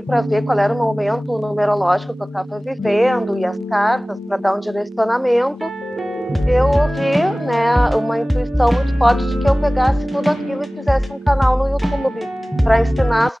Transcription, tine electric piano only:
0, 0, Header, 1, 2, 480
1, 0, Start_track
1, 0, Key_signature, 2, "minor"
1, 0, Tempo, 779221
1, 71, Time_signature, 4, 2, 24, 8
1, 8187, End_track
2, 0, Start_track
2, 0, Title_t, "Tine electric piano"
2, 0, Program_c, 0, 4
2, 0, Control_c, 0, 64, 127
2, 41, Note_on_c, 0, 50, 64
2, 62, Note_on_c, 0, 59, 59
2, 79, Note_on_c, 0, 61, 58
2, 80, Control_c, 0, 64, 0
2, 102, Note_on_c, 0, 69, 73
2, 195, Control_c, 0, 64, 127
2, 1712, Note_off_c, 0, 50, 0
2, 1719, Note_on_c, 0, 55, 63
2, 1722, Note_off_c, 0, 59, 0
2, 1730, Note_off_c, 0, 61, 0
2, 1739, Note_on_c, 0, 58, 61
2, 1742, Note_off_c, 0, 69, 0
2, 1758, Control_c, 0, 64, 0
2, 1761, Note_on_c, 0, 65, 63
2, 1779, Note_on_c, 0, 69, 76
2, 1887, Control_c, 0, 64, 127
2, 3412, Note_off_c, 0, 65, 0
2, 3421, Note_off_c, 0, 69, 0
2, 3582, Note_on_c, 0, 72, 60
2, 3585, Note_on_c, 0, 67, 46
2, 3630, Note_off_c, 0, 55, 0
2, 3641, Note_off_c, 0, 58, 0
2, 3672, Note_off_c, 0, 72, 0
2, 3673, Note_off_c, 0, 67, 0
2, 3674, Note_on_c, 0, 70, 62
2, 3675, Note_on_c, 0, 65, 57
2, 3800, Note_on_c, 0, 69, 53
2, 3802, Note_on_c, 0, 64, 48
2, 3807, Note_off_c, 0, 65, 0
2, 3807, Note_off_c, 0, 70, 0
2, 3873, Note_on_c, 0, 50, 64
2, 3892, Note_on_c, 0, 59, 58
2, 3913, Note_on_c, 0, 73, 56
2, 3918, Control_c, 0, 64, 0
2, 3926, Note_off_c, 0, 69, 0
2, 3934, Note_on_c, 0, 69, 66
2, 4016, Control_c, 0, 64, 127
2, 4035, Note_off_c, 0, 64, 0
2, 5548, Note_off_c, 0, 50, 0
2, 5557, Note_off_c, 0, 59, 0
2, 5567, Note_off_c, 0, 73, 0
2, 5573, Note_on_c, 0, 55, 60
2, 5578, Note_off_c, 0, 69, 0
2, 5594, Note_on_c, 0, 57, 46
2, 5599, Control_c, 0, 64, 0
2, 5616, Note_on_c, 0, 65, 62
2, 5633, Note_on_c, 0, 58, 56
2, 5633, Note_on_c, 0, 69, 74
2, 5640, Note_off_c, 0, 57, 0
2, 5692, Control_c, 0, 64, 127
2, 7478, Note_off_c, 0, 55, 0
2, 7499, Note_off_c, 0, 65, 0
2, 7508, Note_off_c, 0, 58, 0
2, 7508, Note_off_c, 0, 69, 0
2, 7710, Note_on_c, 0, 50, 61
2, 7734, Note_on_c, 0, 59, 56
2, 7754, Note_on_c, 0, 61, 62
2, 7759, Control_c, 0, 64, 0
2, 7775, Note_on_c, 0, 69, 70
2, 7868, Control_c, 0, 64, 127
2, 8187, Note_off_c, 0, 50, 0
2, 8187, Note_off_c, 0, 59, 0
2, 8187, Note_off_c, 0, 61, 0
2, 8187, Note_off_c, 0, 69, 0
2, 8187, End_track
0, 0, End_of_file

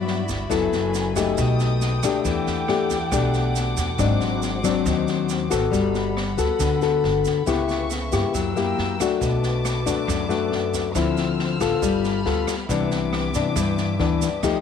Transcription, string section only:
0, 0, Header, 1, 2, 480
1, 0, Start_track
1, 0, Key_signature, 1, "major"
1, 0, Tempo, 435098
1, 565, Time_signature, 4, 2, 24, 8
1, 16123, End_track
2, 0, Start_track
2, 0, Title_t, "String section"
2, 0, Program_c, 0, 48
2, 0, Note_on_c, 0, 66, 70
2, 0, Note_on_c, 0, 74, 61
2, 0, Note_on_c, 0, 76, 56
2, 0, Note_on_c, 0, 83, 72
2, 546, Note_off_c, 0, 74, 0
2, 548, Note_off_c, 0, 66, 0
2, 576, Note_on_c, 0, 69, 73
2, 579, Note_on_c, 0, 80, 53
2, 1485, Note_off_c, 0, 83, 0
2, 1499, Note_off_c, 0, 76, 0
2, 1523, Note_off_c, 0, 80, 0
2, 1529, Note_on_c, 0, 79, 71
2, 1532, Note_on_c, 0, 87, 79
2, 2472, Note_off_c, 0, 69, 0
2, 2479, Note_off_c, 0, 87, 0
2, 2480, Note_on_c, 0, 86, 68
2, 2483, Note_on_c, 0, 69, 68
2, 2491, Note_on_c, 0, 78, 63
2, 4379, Note_off_c, 0, 79, 0
2, 4385, Note_off_c, 0, 69, 0
2, 4399, Note_on_c, 0, 72, 66
2, 6285, Note_off_c, 0, 86, 0
2, 6290, Note_off_c, 0, 78, 0
2, 6303, Note_off_c, 0, 72, 0
2, 6328, Note_on_c, 0, 69, 65
2, 6330, Note_on_c, 0, 78, 59
2, 6330, Note_on_c, 0, 83, 68
2, 8228, Note_off_c, 0, 69, 0
2, 8229, Note_off_c, 0, 78, 0
2, 8229, Note_off_c, 0, 83, 0
2, 8247, Note_on_c, 0, 85, 71
2, 8251, Note_on_c, 0, 71, 66
2, 8251, Note_on_c, 0, 76, 60
2, 9197, Note_off_c, 0, 85, 0
2, 9198, Note_on_c, 0, 88, 73
2, 9199, Note_off_c, 0, 71, 0
2, 9199, Note_off_c, 0, 76, 0
2, 9203, Note_on_c, 0, 70, 70
2, 9207, Note_on_c, 0, 79, 65
2, 10153, Note_off_c, 0, 88, 0
2, 10155, Note_off_c, 0, 70, 0
2, 10157, Note_off_c, 0, 79, 0
2, 10159, Note_on_c, 0, 86, 76
2, 10163, Note_on_c, 0, 71, 67
2, 10163, Note_on_c, 0, 81, 62
2, 12063, Note_off_c, 0, 86, 0
2, 12065, Note_off_c, 0, 71, 0
2, 12065, Note_off_c, 0, 81, 0
2, 12081, Note_on_c, 0, 72, 58
2, 12082, Note_on_c, 0, 88, 68
2, 12088, Note_on_c, 0, 89, 62
2, 13031, Note_on_c, 0, 69, 66
2, 13031, Note_on_c, 0, 83, 80
2, 13034, Note_off_c, 0, 72, 0
2, 13034, Note_off_c, 0, 88, 0
2, 13988, Note_off_c, 0, 69, 0
2, 13988, Note_off_c, 0, 83, 0
2, 13988, Note_off_c, 0, 89, 0
2, 13988, Note_on_c, 0, 76, 62
2, 13989, Note_on_c, 0, 86, 72
2, 13993, Note_on_c, 0, 71, 62
2, 15897, Note_off_c, 0, 76, 0
2, 15897, Note_off_c, 0, 86, 0
2, 15900, Note_off_c, 0, 71, 0
2, 15909, Note_on_c, 0, 87, 71
2, 15915, Note_on_c, 0, 79, 62
2, 15920, Note_on_c, 0, 69, 68
2, 16123, Note_off_c, 0, 69, 0
2, 16123, Note_off_c, 0, 79, 0
2, 16123, Note_off_c, 0, 87, 0
2, 16123, End_track
0, 0, End_of_file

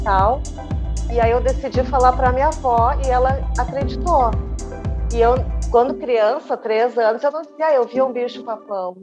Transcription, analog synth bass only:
0, 0, Header, 1, 2, 480
1, 0, Start_track
1, 0, Key_signature, 0, "minor"
1, 0, Tempo, 517241
1, 1618, Time_signature, 4, 2, 24, 8
1, 8112, End_track
2, 0, Start_track
2, 0, Title_t, "Analog synth bass"
2, 0, Program_c, 0, 38
2, 57, Note_on_c, 0, 33, 91
2, 380, Note_off_c, 0, 33, 0
2, 417, Note_on_c, 0, 28, 83
2, 740, Note_off_c, 0, 28, 0
2, 777, Note_on_c, 0, 33, 102
2, 1100, Note_off_c, 0, 33, 0
2, 1137, Note_on_c, 0, 33, 94
2, 1460, Note_off_c, 0, 33, 0
2, 1617, Note_on_c, 0, 33, 100
2, 1940, Note_off_c, 0, 33, 0
2, 1978, Note_on_c, 0, 33, 90
2, 2300, Note_off_c, 0, 33, 0
2, 2338, Note_on_c, 0, 28, 84
2, 2660, Note_off_c, 0, 28, 0
2, 2698, Note_on_c, 0, 33, 96
2, 3020, Note_off_c, 0, 33, 0
2, 3058, Note_on_c, 0, 33, 92
2, 3380, Note_off_c, 0, 33, 0
2, 3537, Note_on_c, 0, 33, 98
2, 3860, Note_off_c, 0, 33, 0
2, 3897, Note_on_c, 0, 33, 91
2, 4220, Note_off_c, 0, 33, 0
2, 4258, Note_on_c, 0, 28, 85
2, 4580, Note_off_c, 0, 28, 0
2, 4618, Note_on_c, 0, 33, 100
2, 4940, Note_off_c, 0, 33, 0
2, 4978, Note_on_c, 0, 33, 90
2, 5300, Note_off_c, 0, 33, 0
2, 8112, End_track
0, 0, End_of_file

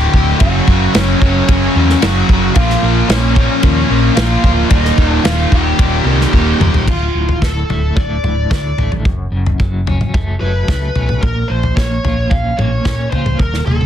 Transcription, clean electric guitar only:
0, 0, Header, 1, 2, 480
1, 0, Start_track
1, 0, Tempo, 539084
1, 360, Time_signature, 4, 2, 24, 8
1, 6119, Tempo, 543478
1, 12283, End_track
2, 0, Start_track
2, 0, Title_t, "Clean electric guitar"
2, 0, Program_c, 0, 27
2, 6123, Note_on_c, 0, 38, 70
2, 6363, Note_on_c, 0, 45, 61
2, 6600, Note_off_c, 0, 45, 0
2, 6611, Note_on_c, 0, 45, 56
2, 6845, Note_on_c, 0, 57, 64
2, 7085, Note_on_c, 0, 50, 65
2, 7311, Note_off_c, 0, 45, 0
2, 7320, Note_off_c, 0, 38, 0
2, 7321, Note_on_c, 0, 45, 61
2, 7552, Note_off_c, 0, 50, 0
2, 7563, Note_on_c, 0, 50, 65
2, 7795, Note_off_c, 0, 57, 0
2, 7805, Note_on_c, 0, 57, 62
2, 8041, Note_off_c, 0, 45, 0
2, 8042, Note_off_c, 0, 50, 0
2, 8043, Note_off_c, 0, 57, 0
2, 8044, Note_on_c, 0, 42, 69
2, 8280, Note_on_c, 0, 49, 63
2, 8526, Note_on_c, 0, 54, 59
2, 8764, Note_on_c, 0, 61, 61
2, 9003, Note_on_c, 0, 57, 69
2, 9236, Note_off_c, 0, 54, 0
2, 9243, Note_off_c, 0, 42, 0
2, 9247, Note_on_c, 0, 54, 62
2, 9482, Note_off_c, 0, 49, 0
2, 9483, Note_off_c, 0, 57, 0
2, 9713, Note_off_c, 0, 61, 0
2, 9724, Note_on_c, 0, 61, 63
2, 9961, Note_on_c, 0, 46, 65
2, 9963, Note_off_c, 0, 61, 0
2, 9965, Note_off_c, 0, 54, 0
2, 10205, Note_on_c, 0, 53, 64
2, 10442, Note_on_c, 0, 58, 62
2, 10682, Note_on_c, 0, 65, 62
2, 10915, Note_on_c, 0, 61, 64
2, 11144, Note_off_c, 0, 58, 0
2, 11155, Note_on_c, 0, 58, 65
2, 11162, Note_off_c, 0, 46, 0
2, 11388, Note_off_c, 0, 61, 0
2, 11399, Note_on_c, 0, 61, 69
2, 11404, Note_off_c, 0, 53, 0
2, 11631, Note_off_c, 0, 65, 0
2, 11642, Note_on_c, 0, 65, 66
2, 11878, Note_off_c, 0, 58, 0
2, 11878, Note_on_c, 0, 39, 65
2, 11880, Note_off_c, 0, 61, 0
2, 11882, Note_off_c, 0, 65, 0
2, 12123, Note_on_c, 0, 46, 66
2, 12283, Note_off_c, 0, 39, 0
2, 12283, Note_off_c, 0, 46, 0
2, 12283, End_track
0, 0, End_of_file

